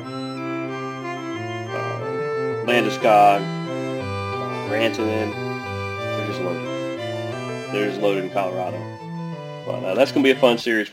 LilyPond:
<<
  \new Staff \with { instrumentName = "Violin" } { \time 4/4 \key c \mixolydian \tempo 4 = 90 e'''8 d'''8 c'''2 a''4 | g''4 b''8 c'''8 d'''2~ | d'''2 c'''8 b''16 a''16 g''4 | f''8 g''8 a''4 b''4 b''4 | }
  \new Staff \with { instrumentName = "Violin" } { \time 4/4 \key c \mixolydian r1 | c''8 b'16 a'16 g'8 c''8 b'8 g'16 a'16 g'8 b'8 | g'8 b'8 d''8 c''16 b'16 c''8 d''8 e''4 | d''4 c''16 b'16 a'16 b'4~ b'16 d''16 e''16 f''16 g''16 | }
  \new Staff \with { instrumentName = "Viola" } { \time 4/4 \key c \mixolydian c'8 e'8 g'8 f'16 e'16 f'8 g'8 a'4 | g'8 f'8 e'4 g'4 d'8 e'16 f'16 | g'2 e'8 f'8 g'16 a'16 g'16 f'16 | r1 | }
  \new Staff \with { instrumentName = "Cello" } { \clef bass \time 4/4 \key c \mixolydian c2 a,8 bes,8 c16 d16 c16 bes,16 | c8 d8 e8 c8 g,8 b,8 a,8 g,8 | b,8 g,8 a,8 b,8 c8 a,8 b,8 c8 | d8 c16 b,16 a,8 e8 d8 b,16 c16 b,8 d8 | }
>>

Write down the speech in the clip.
uh, Landeskog, uh, Rantanen, they're just loaded. They're just loaded in Colorado. But uh, that's going to be a fun series.